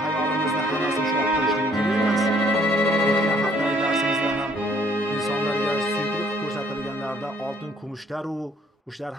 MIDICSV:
0, 0, Header, 1, 6, 480
1, 0, Start_track
1, 0, Key_signature, -4, "major"
1, 0, Tempo, 774194
1, 1072, Time_signature, 3, 2, 24, 8
1, 1072, Tempo, 825309
1, 1552, Tempo, 974026
1, 2032, Tempo, 1025641
1, 2512, Tempo, 960000
1, 4638, End_track
2, 0, Start_track
2, 0, Title_t, "Violin"
2, 0, Program_c, 0, 40
2, 0, Note_on_c, 0, 75, 82
2, 1050, Note_off_c, 0, 75, 0
2, 1073, Note_on_c, 0, 76, 99
2, 2369, Note_off_c, 0, 76, 0
2, 2513, Note_on_c, 0, 75, 86
2, 4023, Note_off_c, 0, 75, 0
2, 4638, End_track
3, 0, Start_track
3, 0, Title_t, "Violin"
3, 0, Program_c, 1, 40
3, 0, Note_on_c, 1, 72, 76
3, 1047, Note_off_c, 1, 72, 0
3, 1078, Note_on_c, 1, 73, 109
3, 2371, Note_off_c, 1, 73, 0
3, 2514, Note_on_c, 1, 72, 86
3, 4023, Note_off_c, 1, 72, 0
3, 4638, End_track
4, 0, Start_track
4, 0, Title_t, "Viola"
4, 0, Program_c, 2, 41
4, 0, Note_on_c, 2, 63, 105
4, 428, Note_on_c, 2, 65, 118
4, 438, Note_off_c, 2, 63, 0
4, 592, Note_on_c, 2, 63, 123
4, 602, Note_off_c, 2, 65, 0
4, 1071, Note_off_c, 2, 63, 0
4, 1075, Note_on_c, 2, 60, 127
4, 1550, Note_on_c, 2, 56, 127
4, 1557, Note_off_c, 2, 60, 0
4, 1984, Note_on_c, 2, 67, 96
4, 1991, Note_off_c, 2, 56, 0
4, 2026, Note_on_c, 2, 64, 127
4, 2034, Note_off_c, 2, 67, 0
4, 2509, Note_off_c, 2, 64, 0
4, 2512, Note_on_c, 2, 68, 109
4, 4022, Note_off_c, 2, 68, 0
4, 4638, End_track
5, 0, Start_track
5, 0, Title_t, "Cello"
5, 0, Program_c, 3, 42
5, 0, Note_on_c, 3, 60, 95
5, 430, Note_on_c, 3, 61, 107
5, 439, Note_off_c, 3, 60, 0
5, 595, Note_on_c, 3, 60, 117
5, 604, Note_off_c, 3, 61, 0
5, 1070, Note_off_c, 3, 60, 0
5, 1073, Note_on_c, 3, 56, 117
5, 1557, Note_on_c, 3, 52, 115
5, 1564, Note_off_c, 3, 56, 0
5, 2041, Note_on_c, 3, 61, 110
5, 2048, Note_off_c, 3, 52, 0
5, 2516, Note_off_c, 3, 61, 0
5, 2519, Note_on_c, 3, 56, 84
5, 4028, Note_off_c, 3, 56, 0
5, 4638, End_track
6, 0, Start_track
6, 0, Title_t, "Grand piano"
6, 0, Program_c, 4, 0
6, 0, Control_c, 4, 64, 127
6, 0, Note_on_c, 4, 44, 78
6, 0, Note_on_c, 4, 56, 57
6, 0, Note_on_c, 4, 60, 55
6, 0, Note_on_c, 4, 68, 64
6, 94, Note_off_c, 4, 56, 0
6, 95, Note_off_c, 4, 60, 0
6, 96, Note_off_c, 4, 68, 0
6, 109, Note_on_c, 4, 56, 66
6, 113, Note_on_c, 4, 60, 64
6, 113, Note_on_c, 4, 68, 69
6, 254, Note_off_c, 4, 56, 0
6, 256, Note_off_c, 4, 60, 0
6, 256, Note_off_c, 4, 68, 0
6, 271, Note_on_c, 4, 56, 64
6, 273, Note_on_c, 4, 68, 69
6, 274, Note_on_c, 4, 60, 63
6, 414, Note_off_c, 4, 56, 0
6, 415, Note_off_c, 4, 60, 0
6, 415, Note_off_c, 4, 68, 0
6, 433, Note_on_c, 4, 56, 64
6, 434, Note_on_c, 4, 60, 60
6, 437, Note_on_c, 4, 68, 65
6, 575, Note_off_c, 4, 56, 0
6, 575, Note_off_c, 4, 60, 0
6, 577, Note_off_c, 4, 68, 0
6, 595, Note_on_c, 4, 56, 67
6, 597, Note_on_c, 4, 60, 72
6, 599, Note_on_c, 4, 68, 74
6, 736, Note_off_c, 4, 56, 0
6, 737, Note_off_c, 4, 60, 0
6, 738, Note_off_c, 4, 68, 0
6, 750, Note_on_c, 4, 56, 70
6, 755, Note_on_c, 4, 60, 69
6, 759, Note_on_c, 4, 68, 78
6, 895, Note_off_c, 4, 56, 0
6, 897, Note_off_c, 4, 60, 0
6, 899, Note_off_c, 4, 68, 0
6, 906, Note_on_c, 4, 56, 78
6, 909, Note_on_c, 4, 60, 81
6, 911, Note_on_c, 4, 68, 86
6, 1054, Note_off_c, 4, 56, 0
6, 1056, Note_off_c, 4, 60, 0
6, 1057, Note_off_c, 4, 68, 0
6, 1067, Note_off_c, 4, 44, 0
6, 1067, Note_on_c, 4, 44, 103
6, 1084, Control_c, 4, 64, 0
6, 1175, Control_c, 4, 64, 127
6, 1220, Note_off_c, 4, 44, 0
6, 1223, Note_on_c, 4, 56, 75
6, 1228, Note_on_c, 4, 61, 82
6, 1230, Note_on_c, 4, 64, 80
6, 1368, Note_off_c, 4, 56, 0
6, 1370, Note_off_c, 4, 61, 0
6, 1371, Note_off_c, 4, 64, 0
6, 1380, Note_on_c, 4, 56, 77
6, 1382, Note_on_c, 4, 61, 74
6, 1386, Note_on_c, 4, 64, 80
6, 1532, Note_off_c, 4, 56, 0
6, 1533, Note_off_c, 4, 61, 0
6, 1535, Note_off_c, 4, 64, 0
6, 1543, Note_on_c, 4, 56, 80
6, 1546, Note_on_c, 4, 61, 82
6, 1548, Note_on_c, 4, 64, 86
6, 1683, Note_off_c, 4, 56, 0
6, 1684, Note_off_c, 4, 61, 0
6, 1685, Note_off_c, 4, 64, 0
6, 1695, Note_on_c, 4, 56, 76
6, 1696, Note_on_c, 4, 61, 78
6, 1699, Note_on_c, 4, 64, 83
6, 1845, Note_off_c, 4, 56, 0
6, 1846, Note_off_c, 4, 61, 0
6, 1847, Note_off_c, 4, 64, 0
6, 1862, Note_on_c, 4, 56, 69
6, 1864, Note_on_c, 4, 61, 71
6, 1865, Note_on_c, 4, 64, 73
6, 2013, Note_off_c, 4, 56, 0
6, 2015, Note_off_c, 4, 61, 0
6, 2015, Note_off_c, 4, 64, 0
6, 2031, Note_on_c, 4, 56, 74
6, 2032, Note_on_c, 4, 61, 73
6, 2035, Note_on_c, 4, 64, 78
6, 2177, Note_off_c, 4, 56, 0
6, 2177, Note_off_c, 4, 61, 0
6, 2179, Note_off_c, 4, 64, 0
6, 2195, Note_on_c, 4, 56, 65
6, 2196, Note_on_c, 4, 61, 65
6, 2198, Note_on_c, 4, 64, 68
6, 2341, Note_off_c, 4, 56, 0
6, 2342, Note_off_c, 4, 61, 0
6, 2343, Note_off_c, 4, 64, 0
6, 2355, Note_on_c, 4, 56, 64
6, 2357, Note_on_c, 4, 61, 64
6, 2359, Note_on_c, 4, 64, 69
6, 2495, Note_off_c, 4, 56, 0
6, 2496, Note_off_c, 4, 61, 0
6, 2497, Note_off_c, 4, 64, 0
6, 2511, Note_on_c, 4, 44, 70
6, 2523, Control_c, 4, 64, 0
6, 2544, Note_on_c, 4, 56, 73
6, 2581, Note_on_c, 4, 60, 70
6, 2616, Note_on_c, 4, 63, 71
6, 2622, Control_c, 4, 64, 127
6, 2651, Note_on_c, 4, 72, 68
6, 4021, Note_off_c, 4, 44, 0
6, 4054, Note_off_c, 4, 56, 0
6, 4091, Note_off_c, 4, 60, 0
6, 4126, Note_off_c, 4, 63, 0
6, 4160, Note_off_c, 4, 72, 0
6, 4638, End_track
0, 0, End_of_file